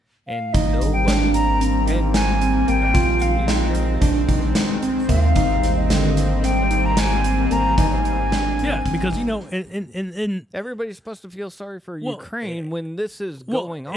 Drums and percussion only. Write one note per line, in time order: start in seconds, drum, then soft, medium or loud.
0.54 kick medium
0.54 closed hi-hat medium
0.81 closed hi-hat medium
1.08 snare medium
1.08 closed hi-hat medium
1.34 closed hi-hat medium
1.61 closed hi-hat medium
1.87 closed hi-hat medium
2.14 snare medium
2.14 closed hi-hat medium
2.41 closed hi-hat medium
2.68 closed hi-hat medium
2.94 kick medium
2.94 closed hi-hat medium
3.22 closed hi-hat medium
3.48 snare medium
3.48 closed hi-hat medium
3.75 closed hi-hat medium
4.01 kick medium
4.01 closed hi-hat medium
4.29 kick medium
4.29 closed hi-hat soft
4.55 snare medium
4.55 closed hi-hat medium
4.82 closed hi-hat medium
5.09 kick medium
5.09 closed hi-hat medium
5.36 kick medium
5.36 closed hi-hat medium
5.63 snare soft
5.63 closed hi-hat medium
5.90 snare medium
5.90 closed hi-hat medium
6.17 snare soft
6.17 closed hi-hat medium
6.44 snare soft
6.44 closed hi-hat medium
6.71 closed hi-hat medium
6.97 snare medium
6.97 closed hi-hat medium
7.24 closed hi-hat medium
7.51 closed hi-hat medium
7.78 kick medium
7.78 closed hi-hat medium
8.05 closed hi-hat medium
8.32 snare medium
8.32 closed hi-hat medium
8.59 closed hi-hat medium
8.86 kick medium
8.86 closed hi-hat medium
9.13 kick medium
9.13 closed hi-hat medium
9.40 snare soft
9.53 snare soft
9.67 high tom medium
9.80 mid tom medium
9.94 mid tom medium
10.07 floor tom medium